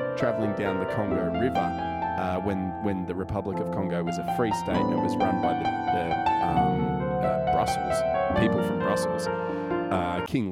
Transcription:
Already playing: C3 A#3 D4 E4 A#4 B4 C5 D5
0.20 E5
0.43 G4
0.66 A#4
0.88 D5
1.07 F2 E3 A3
1.11 G4 E5
1.34 F5
1.55 G5
1.79 G#5
2.02 A5
3.51 F3 C4 A4
4.07 F5
4.28 G5
4.51 A#5
4.69 A2 E3 G3 B3
4.73 C4 D4 B5
4.97 A5
5.20 G5
5.43 F#5
5.65 G5
5.87 F#5
6.11 G5
6.26 A5
6.41 G5
6.48 D2 C3
6.56 F#3 A#3 F#5
6.79 A4
7.00 C5
7.24 E5
7.47 F#5
7.68 G5
7.90 E5
8.14 C#5
8.30 G2 F3
8.36 G3 D5
8.41 A#3
8.58 A#4
8.80 C5
9.03 A4
9.26 A#4
9.49 D4
9.71 F4
9.94 A4
10.18 A#4

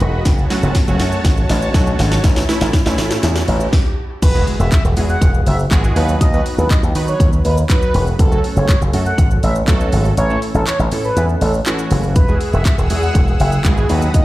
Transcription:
Already playing: F#3 B3 D#4 F#4 D#5 B5, riser
0.00 E1, closed hi-hat
0.25 F#1 C#5 A5, kick, snare, closed hi-hat, shaker
0.38 shaker
0.50 F#3 A3 C#4 F#4, snare, open hi-hat, shaker
0.63 F#1, shaker
0.75 kick, snare, closed hi-hat, shaker
0.87 F#1 F#3 A3 C#4 F#4, shaker
0.99 F#2, snare, open hi-hat, shaker
1.12 shaker
1.25 G#1, kick, snare, closed hi-hat, shaker
1.37 shaker
1.49 A1, snare, open hi-hat, shaker
1.62 shaker
1.74 B1 F#3 A3 C#4 F#4, kick, snare, closed hi-hat, shaker
1.87 shaker
1.99 G#1, snare, open hi-hat, shaker
2.12 snare, shaker
2.24 A1 E4, kick, snare, closed hi-hat, shaker
2.36 snare, shaker
2.49 E3 A3 C#4 E4, snare, open hi-hat, shaker
2.61 A1, snare, shaker
2.73 kick, snare, closed hi-hat, shaker
2.86 A1 E3 A3 C#4 E4, snare, shaker
2.98 A2, snare, open hi-hat, shaker
3.11 snare, shaker
3.23 E2, snare, closed hi-hat, shaker
3.36 snare, shaker
3.48 A1, open hi-hat, shaker
3.60 shaker
3.73 kick, snare
4.22 E1 B4, kick, closed hi-hat, crash, impact, shaker
4.34 G#3 B3 E4 F#4 G#4, shaker
4.47 open hi-hat, shaker
4.59 E1 E5, shaker
4.72 E5, kick, clap, closed hi-hat, shaker
4.84 E1, shaker
4.97 E2 G#3 B3 E4 F#4 G#4, open hi-hat, shaker
5.09 F#5, shaker
5.22 E1, kick, closed hi-hat, shaker
5.34 shaker
5.46 F#1 E5, open hi-hat, shaker
5.59 shaker
5.71 G#1 G#3 B3 E4 F#4 G#4, kick, clap, closed hi-hat, shaker
5.84 shaker
5.96 D#2 F#3 B3 D#4 F#4 B4, open hi-hat, shaker
6.09 shaker
6.21 D#2 D#5, kick, closed hi-hat, shaker
6.33 F#3 B3 D#4 F#4 B4, shaker
6.46 open hi-hat, shaker
6.58 D#2 B4, shaker
6.70 D#5, kick, clap, closed hi-hat, shaker
6.83 D#2, shaker
6.95 D#3 F#3 B3 D#4 F#4 B4, open hi-hat, shaker
7.08 C#5, shaker
7.20 D#2, kick, closed hi-hat, shaker
7.33 shaker
7.45 D#2 B4, open hi-hat, shaker
7.57 shaker
7.69 F#3 B3 D#4 F#4 B4, kick, clap, closed hi-hat, shaker
7.82 shaker
7.94 E1, open hi-hat, shaker
8.07 shaker
8.19 F#1 A4, kick, closed hi-hat, shaker
8.31 F#3 A3 C#4 F#4 A4, shaker
8.44 open hi-hat, shaker
8.56 F#1 C#5, shaker
8.69 C#5, kick, clap, closed hi-hat, shaker
8.81 F#1, shaker
8.93 F#2 F#3 A3 C#4 F#4 A4, open hi-hat, shaker
9.06 F#5, shaker
9.18 G#1, kick, closed hi-hat, shaker
9.31 shaker
9.43 A1 E5, open hi-hat, shaker
9.55 shaker
9.68 B1 F#3 A3 C#4 F#4 A4, kick, clap, closed hi-hat, shaker
9.80 shaker
9.92 G#1, open hi-hat, shaker
10.05 shaker
10.17 A1 C#5, closed hi-hat, shaker
10.30 E3 A3 C#4 E4 A4, shaker
10.42 open hi-hat, shaker
10.54 A1 A4, shaker
10.67 C#5, clap, closed hi-hat, shaker
10.79 A1, shaker
10.91 A2 E3 A3 C#4 E4 A4, open hi-hat, shaker
11.04 B4, shaker
11.16 E2, closed hi-hat, shaker
11.29 shaker
11.41 A1 A4, open hi-hat, shaker
11.54 shaker
11.66 E3 A3 C#4 E4 F#4, clap, closed hi-hat, shaker
11.79 shaker
11.91 F#1, open hi-hat, shaker
12.03 shaker
12.16 E1 G#4 B4 F#5 E6, kick, closed hi-hat, shaker
12.28 G#3 B3 E4 F#4 G#4, shaker
12.41 open hi-hat, shaker
12.53 E1 E5, shaker
12.65 E5, kick, clap, closed hi-hat, shaker
12.78 E1, shaker
12.90 E2 G#3 B3 E4 F#4 G#4, open hi-hat, shaker
13.03 F#5, shaker
13.15 E1, kick, closed hi-hat, shaker
13.28 shaker
13.40 F#1 E5, open hi-hat, shaker
13.52 shaker
13.65 G#1 G#3 B3 E4 F#4 G#4, kick, clap, closed hi-hat, shaker
13.77 shaker
13.89 D#2 F#3 B3 D#4 F#4 B4 F#5 D#6, open hi-hat, shaker
14.02 shaker
14.14 D#2 D#5, kick, closed hi-hat, shaker

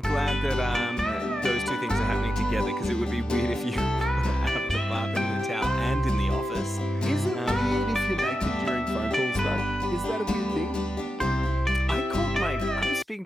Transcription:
0.03 G1 G2 D3 G3 B3 D4 G4 A4
0.27 G3 B3 D4 G4 B4
0.50 G2 D3 G3 B3 D4 G4
0.72 G3 B3 D4 G4 D5
0.97 D2 G3 B3 D4 G4 E5
1.20 G3 B3 D4 G4
1.42 G2 D3 G3 B3 D4 G4 D5
1.66 G3 B3 D4 G4 B4
1.89 G1 G2 D3 G3 B3 D4 G4 B4
2.13 G3 B3 D4 G4
2.36 G2 D3 G3 B3 D4 G4
2.60 G3 B3 D4 G4
2.83 D2 G3 B3 D4 G4
3.06 G3 B3 D4 G4
3.30 G2 D3 G3 B3 D4 G4
3.54 G3 B3 D4 G4
3.76 C2 C3 G3 C4 E4 G4 A4
3.99 C4 E4 G4 B4
4.23 C3 G3 C4 E4 G4
4.46 C4 E4 G4 D5
4.69 G2 G3 C4 E4 G4 E5
4.92 C4 E4 G4
5.15 C3 G3 C4 E4 G4 G5
5.39 C4 E4 G4
5.62 C2 C3 G3 C4 E4 G4 C5
5.85 C4 E4 G4
6.08 C3 G3 C4 E4 G4
6.30 C4 E4 G4
6.50 B4
6.55 G2 G3 C4 E4 G4
6.77 C4 E4 G4
7.01 C3 G3 C4 E4 G4
7.25 C4 E4 G4
7.47 G1 G2 D3 G3 B3 D4 G4 B4
7.71 G3 B3 D4 G4
7.95 G3 B3 D4 G4 D5
8.18 G3 B3 D4 G4 E5
8.40 D2 G2 D3 G3 B3 D4 G4
8.65 G3 B3 D4 G4 E5
8.87 G3 B3 D4 G4
9.11 G3 B3 D4 G4 D5
9.34 G1 G2 D3 G3 B3 D4 G4
9.39 B4
9.58 G3 B3 D4 G4
9.80 G3 B3 D4 G4
10.04 G3 B3 D4 G4
10.27 D2 G2 D3 G3 B3 D4 G4
10.49 G3 B3 D4 G4
10.74 G3 B3 D4 G4
10.97 G3 B3 D4 G4
11.20 C2 C3 G3 C4 E4 G4 C5
11.43 C4 E4 G4
11.67 G3 C4 E4 G4 D5
11.89 C4 E4 G4 E5
12.13 G1 C3 G3 C4 E4 G4
12.36 E4 G4 E5
12.59 G3 C4 E4 G4
12.82 C4 E4 G4 D5

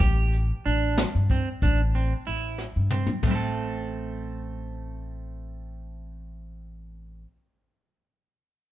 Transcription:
0.00 A1 G4, kick, closed hi-hat
0.33 closed hi-hat
0.65 A1 D4, closed hi-hat
0.98 snare, closed hi-hat
1.15 G2
1.29 C4, kick, closed hi-hat
1.62 A1 D4, kick, closed hi-hat
1.94 C4, closed hi-hat
2.27 A1 E4, closed hi-hat
2.58 snare
2.76 G2
2.90 C4, mid tom
3.07 floor tom
3.23 A1 A3, kick, floor tom, splash
3.27 C4 E4
3.35 A4

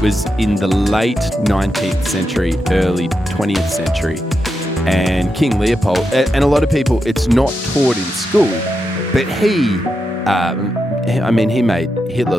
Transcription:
Already playing: A1 C#3 F#3 E4 F#4 A4 E5
0.12 maracas
0.25 B1 D3 B3 F#4 C#5 D5 F#5, kick, closed hi-hat, maracas
0.42 maracas
0.57 maracas
0.71 B1 F#5, kick, maracas
0.86 cross-stick, closed hi-hat, maracas
1.01 maracas
1.16 A1 E5, maracas
1.32 D5, maracas
1.46 B1, kick, closed hi-hat, maracas
1.61 maracas
1.76 D5, snare, clap, maracas
1.91 kick, maracas
2.06 cross-stick, snare, closed hi-hat, maracas
2.22 maracas
2.36 B1 B4, kick, maracas
2.51 high timbale, maracas
2.65 E2 E3 E4 G4 B4 F#5, kick, closed hi-hat, maracas
2.81 maracas
2.96 maracas
3.11 F#2 F#5, kick, maracas
3.26 cross-stick, closed hi-hat, maracas
3.42 maracas
3.56 E2 E5, snare, clap, maracas
3.72 D5, maracas
3.86 E2 E5, kick, closed hi-hat, maracas
4.01 maracas
4.17 maracas
4.31 kick, maracas
4.46 cross-stick, snare, clap, closed hi-hat, maracas
4.62 maracas
4.76 E2, maracas
4.92 maracas
5.05 A1 A3 C#4 E4 G4 C#5 F#5, kick, closed hi-hat, maracas
5.21 maracas
5.37 maracas
5.51 A1 F#5, kick, maracas
5.66 closed hi-hat, maracas
5.82 maracas
5.96 G1 E5, snare, clap, maracas
6.11 C#5, maracas
6.26 A1, kick, closed hi-hat, maracas
6.41 kick, maracas
6.56 C#5, kick, high timbale, maracas
6.71 maracas
6.86 kick, closed hi-hat, maracas
7.01 maracas
7.16 C#2 A4, kick, maracas
7.31 kick, high timbale, maracas
7.45 F#2 F#3 E4 F#4 A4 E5 F#5, downlifter
7.91 F#5
8.36 E5
8.51 C#5
8.66 E5
8.95 F#3 F#4 A4 B4
9.85 B2 B3 D4 F#4 B4 C#5 D5 F#5
10.31 F#5
10.76 E5
10.91 D5
11.36 D5
11.96 B4
12.25 E2 E3 E4 G4 B4 F#5, riser

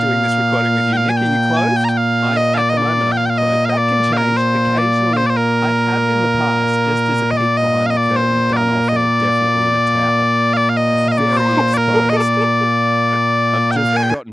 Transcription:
Already playing: A#2 A#3 F5
0.93 G5
0.97 F5
1.09 G#5
1.17 G5
1.57 G#5
1.76 G5
1.84 A#5
1.89 G5
1.97 F5
2.37 D#5
2.54 D5 F5
2.70 D#5
2.77 D5
3.12 G5
3.17 F5
3.26 G5
3.30 F5
3.38 D#5
3.65 F5
3.70 D#5
3.77 D5
4.13 F5
4.17 A#4
4.37 C5
4.78 D5
5.13 C5 F5
5.26 C5 D5
5.37 A#4
7.31 D#5
7.37 D5
7.57 D#5
7.86 F5
7.90 D#5
7.97 D5
8.16 C5
8.53 A#4 D5
8.89 D#5
8.96 D5
10.54 D5 F5
10.69 F5
10.77 D#5
11.08 D#5 F5
11.18 D5
11.37 C5
11.74 A#4 D5
12.09 D#5
12.17 D5
13.71 G5
13.76 F5
13.97 G#5
14.03 G5
14.10 G#5

